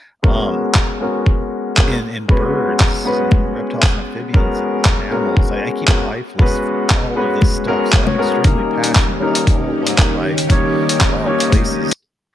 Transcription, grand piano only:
0.23 0.97 G#3 medium
0.23 0.98 B3 medium
0.23 0.98 C#4 medium
0.23 0.98 F#4 medium
0.23 0.98 A#4 medium
1.00 1.75 G#3 medium
1.00 1.75 B3 medium
1.00 1.75 C#4 medium
1.00 1.75 F#4 medium
1.00 1.76 A#4 medium
1.78 1.93 G#3 medium
1.78 1.93 B3 medium
1.78 1.93 C#4 medium
1.78 1.93 F#4 medium
1.78 1.93 A#4 medium
2.28 3.03 G#3 medium
2.28 3.03 B3 medium
2.28 3.03 C#4 medium
2.28 3.03 F#4 medium
2.28 3.04 B4 medium
3.05 4.31 G#3 medium
3.05 4.31 B3 medium
3.05 4.31 C#4 medium
3.05 4.31 F#4 medium
3.05 4.32 B4 medium
4.33 5.08 G#3 medium
4.33 5.08 B3 medium
4.33 5.08 C#4 medium
4.33 5.08 F#4 medium
4.33 5.09 A#4 medium
5.10 5.85 G#3 medium
5.10 5.85 B3 medium
5.10 5.85 C#4 medium
5.10 5.85 F#4 medium
5.10 5.86 A#4 medium
5.87 6.03 G#3 medium
5.87 6.03 B3 medium
5.87 6.03 C#4 medium
5.87 6.03 F#4 medium
5.87 6.03 A#4 medium
6.38 7.13 G#3 medium
6.38 7.13 B3 medium
6.38 7.13 C#4 medium
6.38 7.14 F#4 medium
6.38 7.14 B4 medium
7.16 7.65 G#3 medium
7.16 7.65 B3 medium
7.16 7.65 C#4 medium
7.16 7.65 F#4 medium
7.16 7.65 B4 medium
7.67 8.03 G#3 medium
7.67 8.04 B3 medium
7.67 8.04 C#4 medium
7.67 8.04 F#4 medium
7.67 8.04 A#4 medium
8.06 8.17 G#3 medium
8.06 8.17 B3 medium
8.06 8.17 C#4 medium
8.06 8.17 F#4 medium
8.06 8.17 C#5 medium
8.18 8.41 G#3 medium
8.18 8.41 B3 medium
8.18 8.42 C#4 medium
8.18 8.42 F#4 medium
8.18 8.42 A#4 medium
8.43 9.18 G3 medium
8.43 9.18 A#3 medium
8.43 9.19 C#4 medium
8.43 9.19 D#4 medium
8.43 9.19 A#4 medium
9.20 9.95 G3 medium
9.20 9.95 A#3 medium
9.20 9.96 C#4 medium
9.20 9.96 D#4 medium
9.20 9.96 A#4 medium
9.98 10.13 G3 medium
9.98 10.13 A#3 medium
9.98 10.14 C#4 medium
9.98 10.14 D#4 medium
9.98 10.14 A#4 medium
10.49 11.23 G3 medium
10.49 11.24 A#3 medium
10.49 11.24 C#4 medium
10.49 11.24 D#4 medium
10.49 11.24 C#5 medium
11.26 11.93 G3 medium
11.26 11.93 A#3 medium
11.26 11.93 C#4 medium
11.26 11.93 D#4 medium
11.26 11.93 C#5 medium

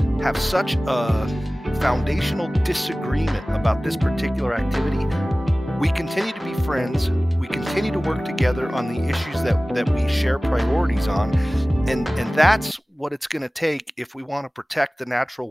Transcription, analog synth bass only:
0.00 0.18 A1 loud
0.19 0.33 D1 soft
0.36 0.50 D1 loud
1.09 1.56 G1 loud
1.65 2.20 D1 medium
2.19 2.32 D2 medium
3.12 3.36 G1 loud
3.48 3.60 G1 medium
3.85 3.97 E2 medium
4.02 4.48 C2 loud
4.58 5.13 G1 loud
5.12 5.25 G2 medium
5.68 5.79 C2 medium
6.77 6.89 C3 loud
6.94 7.41 E2 loud
7.51 8.06 D2 loud
8.04 8.18 B1 medium
8.97 9.22 E2 loud
9.34 9.45 E2 medium
9.70 9.82 B2 medium
9.87 10.34 D2 loud
10.44 10.98 C2 loud
10.97 11.11 A1 medium
11.53 11.72 D2 medium
11.70 11.89 A1 loud
11.90 12.03 D1 soft
12.07 12.20 D1 loud

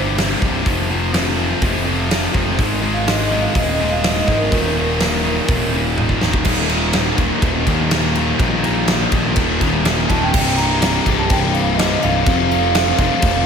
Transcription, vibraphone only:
2.94 3.09 F5 medium
3.10 3.24 D#5 medium
3.25 3.40 D#5 medium
3.40 3.56 F5 medium
3.58 3.72 D#5 loud
3.74 3.89 D#5 medium
3.91 4.05 F5 loud
4.06 4.20 D#5 medium
4.22 4.37 D#5 medium
4.37 5.78 A#4 loud
10.10 10.22 A5 loud
10.23 10.59 G5 medium
10.57 11.19 A#5 loud
11.19 11.31 A5 loud
11.29 11.55 G5 loud
11.53 11.78 F5 medium
11.77 12.02 D#5 medium
12.02 12.47 F5 loud
12.49 13.45 F5 loud

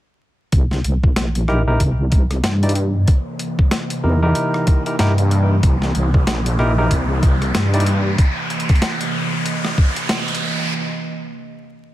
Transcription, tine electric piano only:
1.48 1.61 D#4 medium
1.48 1.61 E4 medium
1.48 1.61 G4 medium
1.48 1.61 A#4 loud
1.67 1.81 D#4 medium
1.67 1.81 E4 medium
1.67 1.81 G4 medium
1.67 1.81 A#4 medium
2.63 2.72 D#4 medium
2.63 2.72 E4 medium
2.63 2.72 G4 medium
2.63 2.72 D5 medium
4.04 4.20 D#4 medium
4.04 4.20 E4 medium
4.04 4.20 G4 medium
4.04 4.20 A#4 medium
4.23 4.82 D#4 medium
4.23 4.82 E4 medium
4.23 4.82 G4 medium
4.23 4.82 A#4 medium
4.86 4.95 D#4 medium
4.86 4.95 E4 medium
4.86 4.95 G4 medium
4.86 4.95 A#4 medium
4.99 5.12 D#4 medium
4.99 5.12 E4 medium
4.99 5.12 G4 medium
4.99 5.12 A#4 loud
6.59 6.71 D#4 loud
6.59 6.71 E4 medium
6.59 6.71 G4 medium
6.59 6.71 A#4 loud
6.78 6.92 D#4 medium
6.78 6.92 E4 medium
6.78 6.92 G4 medium
6.78 6.92 A#4 loud
7.74 7.82 D#4 medium
7.74 7.82 E4 medium
7.74 7.82 G4 medium
7.74 7.82 D5 medium

